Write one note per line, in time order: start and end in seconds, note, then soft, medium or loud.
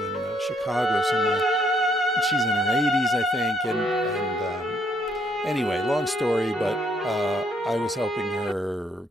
0.00 0.15 A4 medium
0.15 0.73 C#5 medium
0.74 2.18 A4 medium
0.74 3.61 F#5 medium
3.67 4.12 E3 medium
3.67 4.13 F#4 medium
4.15 4.62 G#4 medium
4.60 5.07 A4 medium
5.08 5.58 G#4 medium
5.60 6.07 F#4 medium
6.08 6.55 G#4 medium
6.54 6.98 D#3 medium
6.54 7.01 F#4 medium
7.00 7.48 G#4 medium
7.51 7.98 A#4 medium
7.98 8.47 G#4 medium
8.48 8.52 F#4 medium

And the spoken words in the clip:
in uh, Chicago somewhere, and she's in her 80s, I think. And and um, anyway, long story, but uh, I was helping her